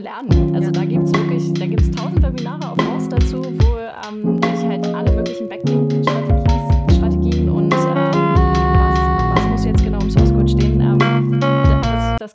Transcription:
0.29 0.78 D#3 loud
0.29 0.79 F#3 medium
0.29 0.79 C#4 medium
0.29 0.80 F4 loud
0.29 kick loud
0.29 closed hi-hat medium
0.74 closed hi-hat medium
0.94 2.21 D#3 medium
0.94 2.21 F#3 medium
0.94 2.22 C#4 medium
0.94 2.22 F4 medium
1.14 cross-stick medium
1.14 closed hi-hat medium
1.55 closed hi-hat medium
1.78 kick medium
1.78 closed hi-hat soft
1.97 closed hi-hat medium
2.17 kick medium
2.38 closed hi-hat medium
2.62 closed hi-hat soft
2.76 3.45 E3 medium
2.76 3.45 G#3 medium
2.76 3.45 C4 medium
2.76 2.85 F4 medium
2.76 cross-stick loud
2.76 closed hi-hat medium
2.85 3.49 F#4 medium
3.17 kick medium
3.17 closed hi-hat medium
3.43 closed hi-hat soft
3.60 kick loud
3.60 closed hi-hat medium
4.03 closed hi-hat medium
4.23 5.24 F3 medium
4.23 5.24 A#3 medium
4.23 5.25 C#4 medium
4.23 4.41 G#4 medium
4.42 4.81 G#4 medium
4.42 4.81 F5 medium
4.42 cross-stick medium
4.42 closed hi-hat medium
4.82 5.05 D#5 medium
4.82 closed hi-hat medium
5.06 5.45 F4 medium
5.06 5.45 C#5 medium
5.06 kick medium
5.06 closed hi-hat soft
5.26 closed hi-hat medium
5.63 6.61 D3 medium
5.63 6.61 A#3 medium
5.63 6.62 C4 medium
5.63 6.62 G#4 medium
5.63 closed hi-hat medium
5.90 closed hi-hat soft
6.07 6.29 D5 medium
6.07 cross-stick loud
6.07 closed hi-hat medium
6.30 6.47 F5 medium
6.30 kick medium
6.46 6.86 A#5 medium
6.46 kick medium
6.46 closed hi-hat medium
6.70 kick medium
6.70 closed hi-hat soft
6.87 7.49 D#2 loud
6.87 7.36 D#3 loud
6.87 7.37 F#3 medium
6.87 7.37 C#4 medium
6.87 7.38 F4 loud
6.87 kick loud
6.87 closed hi-hat medium
7.32 closed hi-hat medium
7.52 7.99 D#3 medium
7.52 7.99 F#3 medium
7.52 8.00 C#4 medium
7.52 8.00 F4 medium
7.71 7.93 C4 medium
7.71 cross-stick medium
7.71 closed hi-hat medium
7.95 8.15 C#4 medium
8.11 9.35 D#3 medium
8.11 9.35 F#3 medium
8.11 9.36 C#4 medium
8.11 8.38 F4 medium
8.11 9.36 G#4 medium
8.11 closed hi-hat medium
8.35 9.13 C#2 medium
8.35 9.77 F#4 medium
8.35 kick medium
8.35 closed hi-hat soft
8.55 closed hi-hat medium
8.74 kick medium
8.95 closed hi-hat medium
9.17 9.34 A#1 medium
9.17 closed hi-hat soft
9.34 9.73 G#1 medium
9.34 10.02 E3 medium
9.34 10.03 G#3 medium
9.34 10.03 C4 medium
9.34 10.04 F#4 loud
9.34 cross-stick loud
9.34 closed hi-hat medium
9.75 10.13 G#1 medium
9.75 kick medium
9.75 closed hi-hat medium
10.01 closed hi-hat soft
10.16 10.78 C#2 medium
10.16 10.65 C#3 loud
10.16 10.65 G#3 loud
10.16 10.66 A#3 loud
10.16 10.66 F4 loud
10.16 kick loud
10.16 closed hi-hat medium
10.60 closed hi-hat medium
10.81 11.81 C#3 medium
10.81 11.82 G#3 medium
10.81 11.82 A#3 medium
10.81 11.83 F4 medium
11.00 11.17 A#3 medium
11.00 cross-stick medium
11.00 closed hi-hat medium
11.41 11.85 C#4 loud
11.41 closed hi-hat medium
11.64 11.80 C#2 medium
11.64 kick medium
11.64 closed hi-hat soft
11.82 12.18 A#1 loud
11.82 12.18 A#3 medium
11.82 closed hi-hat medium

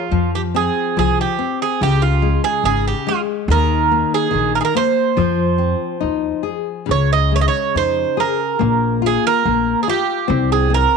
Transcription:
0.00 0.30 F4 medium
0.11 0.67 F2 medium
0.11 0.96 F3 medium
0.35 0.41 G4 medium
0.55 0.96 C4 soft
0.55 0.98 G#4 medium
0.97 1.24 C2 medium
0.97 1.38 F3 soft
0.97 1.18 G#4 medium
1.21 1.59 G4 medium
1.39 1.79 C4 medium
1.62 1.80 G#4 medium
1.81 2.35 C#2 medium
1.81 2.64 C#3 medium
1.81 2.01 G4 medium
2.02 2.41 F4 medium
2.22 2.63 G#3 soft
2.44 2.64 G#4 medium
2.64 2.91 G#1 medium
2.64 3.06 C#3 medium
2.64 2.87 G#4 medium
2.87 3.08 G4 medium
3.07 3.47 G#3 medium
3.07 3.20 F4 medium
3.48 4.03 D#2 loud
3.48 4.30 D#3 medium
3.48 4.14 A#4 medium
3.92 4.31 A#3 soft
4.14 4.52 G#4 medium
4.31 4.60 A#1 medium
4.31 4.72 D#3 medium
4.55 4.59 A#4 medium
4.61 4.64 G#4 medium
4.65 4.74 A#4 medium
4.75 5.16 A#3 medium
4.75 6.43 C5 medium
5.17 5.73 F2 medium
5.17 6.85 F3 medium
5.58 6.00 C4 soft
6.00 6.31 D#2 medium
6.00 6.43 D#4 soft
6.43 6.86 G#4 soft
6.86 7.45 C#2 medium
6.86 8.56 C#3 medium
6.91 7.12 C#5 medium
7.13 7.34 D#5 medium
7.32 7.74 G#3 soft
7.32 7.41 C#5 medium
7.41 7.47 D#5 medium
7.48 7.77 C#5 medium
7.75 8.03 F2 medium
7.75 8.17 D#4 soft
7.75 8.20 C5 medium
8.17 8.59 G#4 soft
8.17 9.00 A#4 medium
8.59 9.16 A#1 loud
8.59 9.44 A#3 medium
9.02 9.44 F4 soft
9.06 9.26 G#4 medium
9.27 9.82 A#4 medium
9.45 9.73 A#1 medium
9.45 9.86 A#3 medium
9.83 9.89 G#4 medium
9.88 10.28 F4 medium
9.88 10.52 G4 medium
10.28 10.84 C2 loud
10.28 10.69 C4 medium
10.52 10.73 G#4 medium
10.70 10.96 C4 soft
10.74 10.96 A#4 medium

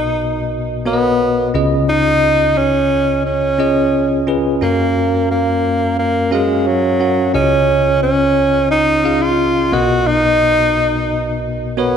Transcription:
0.00 1.51 B1 medium
0.00 1.51 B2 medium
0.00 0.86 B3 medium
0.00 0.53 D#4 loud
0.00 0.86 F#4 medium
0.00 0.86 A#4 medium
0.00 0.93 D#5 medium
0.86 1.44 B3 medium
0.86 1.51 B3 loud
0.86 1.45 F#4 medium
0.86 1.45 A#4 medium
0.86 0.93 C#5 medium
0.93 1.48 D#5 medium
1.54 4.23 C#2 medium
1.54 4.23 C#3 medium
1.54 2.71 C#4 medium
1.54 2.71 F4 medium
1.54 2.71 G#4 medium
1.54 2.72 D#5 medium
1.89 2.59 D#4 loud
2.57 3.25 C#4 medium
3.25 4.23 C#4 medium
3.59 4.17 C#4 medium
3.59 4.17 F4 medium
3.59 4.18 G#4 medium
3.59 4.18 D#5 medium
4.27 4.56 C#4 medium
4.27 4.57 F4 medium
4.27 4.57 G#4 medium
4.27 4.57 B4 medium
4.61 7.30 F#2 medium
4.61 5.26 A#3 medium
4.61 5.78 C#4 medium
4.61 5.78 F#4 medium
4.61 5.78 A#4 medium
4.61 5.78 F5 medium
5.31 5.94 A#3 medium
5.99 6.30 A#3 medium
6.31 6.68 G#3 medium
6.31 6.90 C#4 medium
6.31 6.90 F#4 medium
6.31 6.90 A#4 medium
6.31 6.91 F5 medium
6.67 7.34 F#3 medium
7.00 7.29 C#4 medium
7.00 7.29 F#4 soft
7.00 7.29 A#4 medium
7.00 7.30 F#5 medium
7.34 9.69 C#2 medium
7.34 9.69 C#3 medium
7.34 8.50 C#4 medium
7.34 7.99 C#4 medium
7.34 7.41 E4 soft
7.34 8.51 G#4 medium
7.34 8.51 D#5 medium
7.40 8.54 F4 medium
8.03 8.67 C#4 medium
8.71 9.23 D#4 loud
9.04 9.63 C#4 medium
9.04 9.63 F4 medium
9.04 9.63 G#4 medium
9.04 9.63 F5 medium
9.22 9.75 F4 loud
9.72 11.96 B1 medium
9.72 11.96 B2 medium
9.72 10.89 B3 medium
9.72 10.89 F#4 medium
9.72 10.08 F#4 medium
9.72 10.90 A#4 medium
9.72 10.90 D#5 medium
10.07 11.43 D#4 loud
11.77 11.96 B3 medium
11.77 11.96 F#4 medium
11.77 11.96 A#4 medium
11.77 11.96 C#5 medium

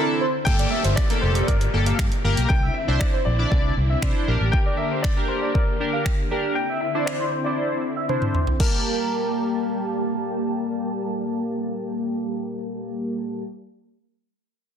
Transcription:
0.00 0.44 D3 medium
0.00 0.24 C4 medium
0.00 0.44 C4 medium
0.00 0.24 D4 medium
0.00 0.24 E4 medium
0.00 0.44 E4 medium
0.00 0.25 A4 medium
0.21 0.30 C5 medium
0.45 0.64 G1 loud
0.45 2.48 A#2 medium
0.45 0.82 A#3 medium
0.45 2.48 A#3 medium
0.45 2.48 G4 medium
0.45 0.82 G4 medium
0.45 0.83 A4 medium
0.45 0.72 G5 loud
0.45 kick loud
0.45 closed hi-hat medium
0.45 downlifter medium
0.59 0.68 D5 medium
0.59 closed hi-hat medium
0.70 0.97 E5 medium
0.84 0.94 G1 medium
0.84 0.93 C5 medium
0.84 closed hi-hat soft
0.96 1.23 D5 medium
0.96 finger snap loud
0.96 kick loud
0.96 closed hi-hat medium
1.10 1.46 A#3 medium
1.10 1.46 G4 medium
1.10 1.46 A4 medium
1.10 1.19 A#4 medium
1.10 closed hi-hat medium
1.21 1.40 F1 medium
1.21 1.46 C5 medium
1.35 1.44 D5 medium
1.35 closed hi-hat medium
1.46 1.66 G1 medium
1.46 2.20 A#4 medium
1.46 1.57 D5 medium
1.46 kick medium
1.46 closed hi-hat medium
1.61 closed hi-hat soft
1.73 1.91 G1 medium
1.73 2.02 A#3 medium
1.73 2.02 G4 medium
1.73 2.02 A4 medium
1.86 2.04 F5 medium
1.86 closed hi-hat medium
1.99 2.08 G2 loud
1.99 finger snap loud
1.99 kick loud
1.99 closed hi-hat medium
2.12 closed hi-hat soft
2.24 2.33 G1 medium
2.24 2.50 A#3 loud
2.24 2.50 G4 medium
2.24 2.50 A#4 loud
2.37 2.46 B1 medium
2.37 closed hi-hat medium
2.49 2.67 C2 loud
2.49 8.56 D3 medium
2.49 4.26 C4 medium
2.49 4.26 E4 medium
2.49 2.75 G5 loud
2.49 kick loud
2.63 2.71 E5 medium
2.74 3.01 E5 medium
2.88 2.97 C2 medium
2.88 3.17 D4 medium
2.88 3.17 E4 medium
2.88 3.17 C5 medium
2.88 2.97 D5 medium
3.00 3.05 D5 medium
3.00 finger snap loud
3.00 kick loud
3.14 3.22 C5 medium
3.25 3.44 A#1 medium
3.25 3.49 D5 medium
3.39 3.75 D4 medium
3.39 3.75 E4 medium
3.39 3.47 D5 medium
3.39 3.75 D5 medium
3.50 3.69 C2 medium
3.50 4.23 D5 medium
3.50 3.60 D5 medium
3.50 kick medium
3.77 3.95 C2 medium
3.90 3.98 E5 medium
4.02 4.11 C3 loud
4.02 4.26 D4 medium
4.02 4.28 E4 medium
4.02 4.28 C5 medium
4.02 4.38 D5 medium
4.02 finger snap loud
4.02 kick loud
4.28 4.37 A#1 medium
4.28 6.54 A#3 medium
4.28 4.99 D4 medium
4.28 4.99 G4 medium
4.28 6.54 G4 medium
4.28 4.99 A#4 medium
4.41 4.49 A1 medium
4.52 4.58 G5 loud
4.52 kick loud
4.66 4.74 D5 medium
4.77 5.04 E5 medium
4.91 5.00 C5 medium
5.02 5.27 D5 medium
5.02 finger snap loud
5.02 kick loud
5.17 5.53 D4 medium
5.17 5.53 G4 medium
5.17 5.25 A#4 medium
5.17 5.53 A#4 medium
5.28 5.55 C5 medium
5.42 5.51 D5 medium
5.53 6.26 A#4 medium
5.53 5.63 D5 medium
5.53 kick loud
5.80 6.09 D4 medium
5.80 6.09 G4 medium
5.80 6.09 A#4 medium
5.93 6.10 F5 medium
6.06 finger snap loud
6.06 kick loud
6.31 6.57 D4 loud
6.31 6.57 G4 medium
6.31 6.57 A#4 loud
6.55 8.58 C4 medium
6.55 8.58 E4 medium
6.55 6.82 G5 loud
6.69 6.78 E5 medium
6.81 7.08 E5 medium
6.95 7.24 D4 medium
6.95 7.24 E4 medium
6.95 7.24 C5 loud
6.95 7.03 D5 medium
7.06 7.30 D5 medium
7.06 finger snap loud
7.20 7.29 C5 medium
7.32 7.45 C5 medium
7.44 7.82 D4 medium
7.44 7.82 E4 medium
7.44 7.82 C5 medium
7.44 8.05 D5 medium
7.44 7.54 D5 medium
7.58 7.67 D5 medium
7.97 8.05 E5 medium
8.09 8.38 D4 medium
8.09 8.38 E4 medium
8.09 8.18 C5 medium
8.09 8.38 C5 medium
8.09 high tom medium
8.22 mid tom medium
8.35 8.43 C5 medium
8.35 mid tom medium
8.47 floor tom medium
8.60 13.43 G3 medium
8.60 13.43 A#3 medium
8.60 13.43 G4 medium
8.60 10.09 A#4 loud
8.60 13.55 A#4 medium
8.60 13.43 A5 medium
8.60 kick loud
8.60 crash medium

